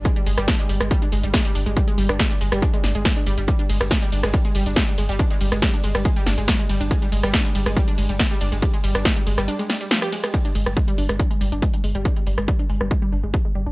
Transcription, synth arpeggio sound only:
\new Staff \with { instrumentName = "Synth arpeggio sound" } { \clef bass \time 4/4 \key c \minor \tempo 4 = 140 aes16 g16 aes16 g16 d'16 aes16 g16 aes16 g16 d'16 aes16 g16 aes16 g16 d'16 aes16 | g16 aes16 g16 d'16 aes16 g16 aes16 g16 d'16 aes16 d'16 aes16 aes16 d'16 g16 g16 | g16 d'16 aes16 g16 aes16 g16 d'16 aes16 g16 aes16 g16 d'16 aes16 g16 aes16 g16 | d'16 aes16 g16 aes16 g16 d'16 aes16 g16 aes16 g16 d'16 aes16 g16 aes16 g16 d'16 |
aes16 g16 aes16 g16 d'16 aes16 g16 aes16 g16 d'16 aes16 g16 aes16 g16 d'16 aes16 | g16 aes16 g16 d'16 aes16 g16 aes16 g16 d'16 aes16 g16 g16 f16 g'16 aes16 aes16 | g16 d'16 aes16 g16 aes16 g16 d'16 aes16 g16 aes16 g16 d'16 aes16 g16 aes16 g16 | d'16 aes16 g16 aes16 g16 d'16 aes16 g16 aes16 g16 d'16 aes16 g16 aes16 g16 d'16 | }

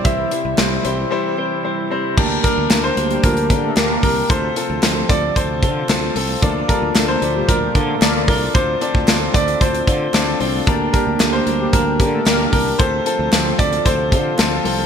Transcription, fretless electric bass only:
\new Staff \with { instrumentName = "Fretless electric bass" } { \clef bass \time 4/4 \key g \dorian \tempo 4 = 113 c,8 r16 c,16 c,8 c,8 r2 | d,8 r16 d,16 d,8 d,8 d,8 d8 d,8 c,8 | d,8 r16 d,16 d,8 d,8 d,8 d8 d,8 c,8 | d,8 r16 d,16 d,8 d,8 d,8 d8 d,8 c,8 |
d,8 r16 d,16 d,8 d,8 d,8 d8 d,8 c,8 | d,8 r16 d,16 d,8 d,8 d,8 d8 d,8 c,8 | d,8 r16 d,16 d,8 d,8 d,8 d8 d,8 c,8 | }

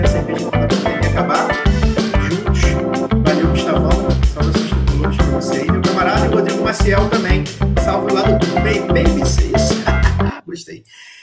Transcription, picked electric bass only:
\new Staff \with { instrumentName = "Picked electric bass" } { \clef bass \time 4/4 \key d \dorian \tempo 4 = 93 g,,16 r8 a,,16 r8 g,,16 r8. d,8 r16 g,16 r16 cis,16 | d,16 r8 c,16 r16 d,16 r16 d,16 r16 c,16 r16 d,16 r16 c,16 c,16 cis,16 | d,16 r8 f,16 r8 d,16 r8. a,,8 r16 d16 r16 cis,16 | d,16 r8 c,16 r16 d,16 r16 d,16 r16 c,16 r16 d,16 r16 c,16 f,,16 fis,,16 | }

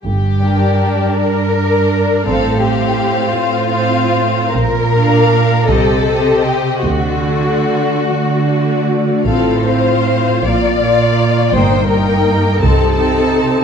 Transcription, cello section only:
\new Staff \with { instrumentName = "Cello section" } { \clef bass \time 6/8 \key g \minor \tempo 4. = 53 g,4. g,4. | a,4. a,4. | bes,4. c4. | d4. d4. |
a,4. bes,4. | g,4. c4. | }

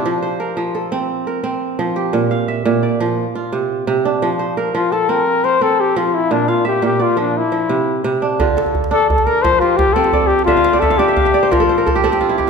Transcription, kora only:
<<
  \new Staff \with { instrumentName = "Kora" } { \time 12/8 \key f \major \tempo 4. = 115 << { d'16 r1 r4. r16 | r1. | r1. | r1. |
r1. | e''16 f''16 c''16 d''16 e''16 f''16 d''16 e''16 f''16 e''16 d''16 c''16 bes'16 a'16 c''16 bes'16 a'16 g'16 a'16 g'16 f'16 e'16 g'8 | } \\ { r8 c''8 bes'4 a'4. bes'4. r8 g'8~ | g'8 f''8 e''4 d''4. f'4. r8 d'8~ | d'8 c''8 bes'4 a''4. bes'4. r4 | r8 f''8 e''4 d''4. f4. r8 d'8 |
f'8 a'4. r8 bes'4 g'8 f'4 d''4~ | d''8 r1 r4. | } >> }
  \new Staff \with { instrumentName = "Kora" } { \clef bass \time 12/8 \key f \major f4 r8 f4 c'4 r8 c'4 f4 | bes,4 r8 bes,4 f8 r4 c4 c4 | f4 r8 f4 c'4 r8 c'4 f4 | bes,4 r8 bes,4 f8 r4 c4 c4 |
d4 r8 d'4 r8 f4 r8 c'4 r8 | d4 r8 d'4 r8 f4 r8 c'4 r8 | }
>>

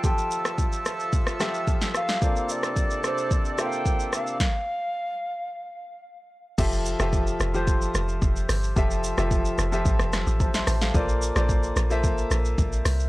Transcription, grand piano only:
\new Staff \with { instrumentName = "Grand piano" } { \time 4/4 \key f \major \tempo 4 = 110 << { r1 | r1 | r1 | r1 |
r2. <c'' a''>16 <e'' c'''>16 <c'' a''>16 <a' f''>16~ | <a' f''>16 r2. r8. | } \\ { <f f' g' a' g''>4. r4 <f f' g' a' e''>4~ <f f' g' a' e''>16 r16 | <bes f' a' c'' d''>4. r4 <bes f' a' c'' e'' f''>4~ <bes f' a' c'' e'' f''>16 r16 | r1 | <f f' g' a' e''>8 r16 <f f' g' a' e''>8. r16 <f f' g' a' c''>4. r8. |
<f f' g' a' e''>8 r16 <f f' g' a' e''>8. r16 <f f' g' a' e''>4. r8. | <bes f' a' c'' d''>8 r16 <bes f' a' c'' d''>8. r16 <bes f' a' c'' e''>4. r8. | } >> }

